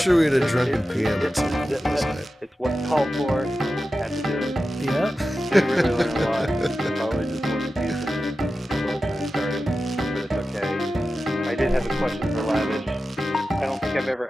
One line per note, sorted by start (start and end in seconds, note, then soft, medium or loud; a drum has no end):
0.09 0.35 A#1 medium
0.09 0.41 D5 medium
0.09 bombo low medium
0.09 high conga soft
0.09 high timbale medium
0.09 long guiro medium
0.41 0.67 F2 medium
0.41 0.63 F4 medium
0.41 0.63 A#4 medium
0.41 0.64 D5 medium
0.41 0.72 D5 medium
0.41 bombo rim medium
0.41 high conga medium
0.41 high timbale medium
0.41 short guiro medium
0.57 high timbale medium
0.57 short guiro medium
0.73 0.99 F2 medium
0.73 0.79 C5 medium
0.73 bombo low medium
0.73 bombo rim medium
0.73 high conga soft
0.73 high timbale medium
0.73 long guiro medium
0.90 0.95 A#4 medium
1.05 1.31 F2 medium
1.05 1.27 F4 medium
1.05 1.28 A#4 medium
1.05 1.28 D5 medium
1.05 1.37 D5 medium
1.05 bombo low medium
1.05 bombo rim medium
1.05 high conga medium
1.05 high timbale medium
1.05 low timbale medium
1.05 short guiro medium
1.20 high timbale medium
1.20 short guiro medium
1.37 1.49 D2 medium
1.37 1.48 A4 medium
1.37 1.48 C5 medium
1.37 1.48 D5 medium
1.37 1.48 F#5 medium
1.37 bombo low medium
1.37 high conga medium
1.37 high timbale medium
1.37 long guiro loud
1.52 1.65 D2 medium
1.52 1.64 A4 medium
1.52 1.63 C5 medium
1.52 1.64 C5 medium
1.52 1.63 D5 medium
1.52 1.64 D5 medium
1.52 1.64 F#5 medium
1.52 bombo low medium
1.52 high conga medium
1.52 high timbale medium
1.52 long guiro medium
1.85 1.97 D2 medium
1.85 1.95 A4 medium
1.85 1.95 C5 medium
1.85 1.96 C5 medium
1.85 1.95 D5 medium
1.85 1.96 D5 medium
1.85 1.95 F#5 medium
1.85 bombo low medium
1.85 high conga medium
1.85 high timbale medium
1.85 long guiro medium
2.01 2.13 D2 medium
2.01 2.11 A4 medium
2.01 2.11 C5 medium
2.01 2.11 D5 medium
2.01 2.11 F#5 medium
2.01 bombo low medium
2.01 high conga loud
2.01 high timbale medium
2.01 long guiro medium
2.64 2.90 G1 medium
2.64 2.94 B3 medium
2.64 bombo low medium
2.64 cowbell loud
2.64 high conga soft
2.64 long guiro medium
2.95 3.22 D2 medium
2.95 3.18 D4 medium
2.95 3.02 D#4 medium
2.95 3.19 G4 medium
2.95 3.19 B4 medium
2.95 bombo rim medium
2.95 high conga medium
2.95 short guiro medium
3.13 3.28 D4 medium
3.13 short guiro medium
3.28 3.54 B1 medium
3.28 3.44 D4 medium
3.28 bombo low medium
3.28 bombo rim medium
3.28 cowbell medium
3.28 high conga soft
3.28 low conga medium
3.28 long guiro medium
3.45 3.74 F4 loud
3.59 3.86 D2 medium
3.59 3.82 D4 medium
3.59 3.83 G4 medium
3.59 3.83 B4 medium
3.59 bombo rim medium
3.59 high conga medium
3.59 low timbale medium
3.59 short guiro medium
3.77 3.82 G4 loud
3.77 short guiro medium
3.92 4.18 G1 medium
3.92 3.98 G4 loud
3.92 bombo low medium
3.92 cowbell loud
3.92 high conga soft
3.92 long guiro medium
4.10 4.24 D4 loud
4.24 4.50 D2 medium
4.24 4.47 D4 medium
4.24 4.39 D4 medium
4.24 4.47 G4 medium
4.24 4.47 B4 medium
4.24 bombo rim medium
4.24 high conga medium
4.24 short guiro medium
4.41 4.56 C4 medium
4.41 short guiro medium
4.56 4.82 B1 medium
4.56 5.04 B3 medium
4.56 bombo low medium
4.56 bombo rim medium
4.56 cowbell medium
4.56 high conga soft
4.56 low conga medium
4.56 long guiro medium
4.87 5.13 D2 medium
4.87 5.10 D4 medium
4.87 5.10 G4 medium
4.87 5.11 D5 medium
4.87 bombo rim medium
4.87 high conga medium
4.87 low timbale medium
4.87 short guiro medium
5.05 short guiro medium
5.20 5.46 C2 medium
5.20 5.35 D#4 medium
5.20 bombo low medium
5.20 cowbell loud
5.20 high conga soft
5.20 long guiro medium
5.37 5.51 F4 loud
5.51 5.77 G2 medium
5.51 5.74 D#4 medium
5.51 5.82 G4 loud
5.51 5.74 G4 medium
5.51 5.75 C5 medium
5.51 bombo rim medium
5.51 high conga medium
5.51 short guiro medium
5.68 short guiro medium
5.82 6.10 D#2 loud
5.82 6.05 F4 medium
5.82 bombo low medium
5.82 bombo rim medium
5.82 cowbell medium
5.82 high conga soft
5.82 low conga medium
5.82 long guiro medium
6.04 6.24 D#4 medium
6.16 6.41 G2 medium
6.16 6.38 D#4 medium
6.16 6.38 G4 medium
6.16 6.39 C5 medium
6.16 bombo low medium
6.16 bombo rim medium
6.16 high conga medium
6.16 short guiro medium
6.25 6.46 D#4 medium
6.33 short guiro medium
6.48 6.73 C2 loud
6.48 6.70 F4 loud
6.48 bombo low medium
6.48 cowbell loud
6.48 high conga soft
6.48 low conga medium
6.48 long guiro medium
6.69 6.89 D#4 medium
6.79 7.05 G2 medium
6.79 7.02 D#4 medium
6.79 7.02 G4 medium
6.79 7.02 C5 medium
6.79 bombo rim medium
6.79 high conga medium
6.79 short guiro medium
6.91 7.10 D#4 medium
6.96 short guiro medium
7.11 7.37 D#2 loud
7.11 7.42 C4 medium
7.11 bombo low medium
7.11 cowbell medium
7.11 high conga soft
7.11 low conga medium
7.11 long guiro medium
7.43 7.69 D2 medium
7.43 7.67 C4 medium
7.43 7.66 D#4 medium
7.43 7.66 G4 medium
7.43 7.66 C5 medium
7.43 bombo rim medium
7.43 high conga medium
7.43 low timbale medium
7.43 short guiro medium
7.60 short guiro medium
7.76 8.01 G1 medium
7.76 8.06 B3 medium
7.76 bombo low medium
7.76 cowbell loud
7.76 high conga soft
7.76 long guiro medium
8.06 8.33 D2 medium
8.06 8.29 D4 medium
8.06 8.23 D#4 medium
8.06 8.30 G4 medium
8.06 8.30 B4 medium
8.06 bombo rim medium
8.06 high conga medium
8.06 short guiro medium
8.23 8.29 D4 medium
8.23 short guiro medium
8.39 8.65 B1 loud
8.39 8.45 D4 medium
8.39 bombo low medium
8.39 bombo rim medium
8.39 cowbell medium
8.39 high conga soft
8.39 low conga medium
8.39 long guiro medium
8.55 8.87 F4 loud
8.69 8.97 D2 medium
8.69 8.93 D4 medium
8.69 8.93 G4 medium
8.69 8.93 B4 medium
8.69 bombo low medium
8.69 bombo rim medium
8.69 high conga medium
8.69 low timbale medium
8.69 short guiro medium
8.87 8.93 G4 medium
8.87 short guiro medium
9.02 9.29 G1 medium
9.02 9.20 G4 loud
9.02 bombo low medium
9.02 cowbell loud
9.02 high conga soft
9.02 low conga medium
9.02 long guiro medium
9.20 9.25 D4 medium
9.34 9.61 D2 medium
9.34 9.57 D4 medium
9.34 9.65 D4 medium
9.34 9.57 G4 medium
9.34 9.57 B4 medium
9.34 bombo rim medium
9.34 high conga medium
9.34 short guiro medium
9.51 short guiro medium
9.66 9.93 B1 medium
9.66 10.12 B3 medium
9.66 bombo low medium
9.66 cowbell medium
9.66 high conga soft
9.66 low conga medium
9.66 long guiro medium
9.98 10.24 D2 medium
9.98 10.21 D4 medium
9.98 10.21 G4 medium
9.98 10.21 B4 medium
9.98 bombo low medium
9.98 bombo rim medium
9.98 high conga medium
9.98 low conga medium
9.98 low timbale medium
9.98 short guiro medium
10.15 short guiro medium
10.30 10.56 C2 loud
10.30 10.37 D#4 loud
10.30 bombo low medium
10.30 cowbell loud
10.30 long guiro medium
10.47 10.63 F4 medium
10.62 10.88 G2 medium
10.62 10.85 D#4 medium
10.62 10.67 G4 loud
10.62 10.85 G4 medium
10.62 10.85 C5 medium
10.62 bombo rim medium
10.62 high conga medium
10.62 short guiro medium
10.79 11.14 F4 medium
10.79 short guiro medium
10.94 11.20 D#2 loud
10.94 bombo low medium
10.94 cowbell medium
10.94 high conga soft
10.94 low conga medium
10.94 long guiro medium
11.17 11.36 D#4 medium
11.26 11.52 G2 medium
11.26 11.49 D#4 medium
11.26 11.49 G4 medium
11.26 11.49 C5 medium
11.26 bombo rim medium
11.26 high conga medium
11.26 short guiro medium
11.38 11.58 D#4 medium
11.43 short guiro medium
11.58 11.84 C2 medium
11.58 11.80 F4 medium
11.58 bombo low medium
11.58 cowbell loud
11.58 high conga soft
11.58 long guiro medium
11.81 12.00 G4 loud
11.90 12.16 G2 medium
11.90 12.13 D#4 medium
11.90 12.13 G4 medium
11.90 12.13 C5 medium
11.90 bombo rim medium
11.90 high conga medium
11.90 short guiro medium
12.03 12.22 D#4 medium
12.08 short guiro medium
12.22 12.48 D#2 loud
12.22 12.53 D4 medium
12.22 bombo low medium
12.22 bombo rim medium
12.22 cowbell medium
12.22 high conga soft
12.22 low conga medium
12.22 long guiro medium
12.38 high timbale medium
12.49 high timbale medium
12.54 12.80 G2 medium
12.54 12.78 C4 medium
12.54 12.77 D#4 medium
12.54 12.77 G4 medium
12.54 12.77 C5 medium
12.54 bombo low medium
12.54 bombo rim medium
12.54 high conga medium
12.54 short guiro medium
12.60 low timbale medium
12.70 low timbale medium
12.70 short guiro medium
12.86 13.12 C2 medium
12.86 bombo low medium
12.86 cowbell loud
12.86 high conga soft
12.86 long guiro medium
13.17 13.44 G2 medium
13.17 13.40 D#4 medium
13.17 13.41 G4 medium
13.17 13.41 C5 medium
13.17 bombo rim medium
13.17 high conga medium
13.17 short guiro medium
13.35 13.50 A#5 medium
13.35 short guiro medium
13.50 13.76 G2 medium
13.50 13.67 G5 medium
13.50 bombo low medium
13.50 bombo rim medium
13.50 cowbell medium
13.50 high conga soft
13.50 low conga medium
13.50 long guiro medium
13.67 13.82 F5 medium
13.82 14.08 G2 medium
13.82 14.05 D#4 medium
13.82 14.05 G4 medium
13.82 14.05 C5 medium
13.82 14.00 D#5 medium
13.82 bombo low medium
13.82 bombo rim medium
13.82 high conga medium
13.82 short guiro medium
13.99 14.14 C5 medium
13.99 short guiro medium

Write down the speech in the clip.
sure we had a it- drunken it- PM it- at some it- point it- last night. It's what's called for. Had to do it. Yeah. Didn't really learn a lot. Probably just more confused than I was when I started, but it's okay. I did have a question for Lavish. I don't think I've ever